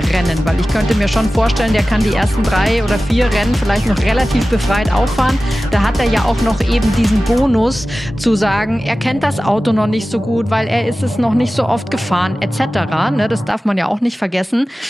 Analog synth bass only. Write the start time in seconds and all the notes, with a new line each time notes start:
0.25 F1
0.37 G1
0.69 G1
0.80 G1
1.13 G1
1.24 G1
1.46 G1
1.57 G1
1.68 G1
2.01 F1
2.12 G1
2.44 G1
2.56 G1
2.88 G1
2.99 G1
3.21 G1
3.32 G1
3.43 G1
3.76 F1
3.87 G1
4.20 G1
4.31 G1
4.63 G1
4.75 G1
4.96 G1
5.07 G1
5.18 G1
5.51 F1
5.62 G1
5.95 G1
6.06 G1
6.39 G1
6.50 G1
6.72 G1
6.82 G1
6.94 G2
7.26 G1
7.37 G1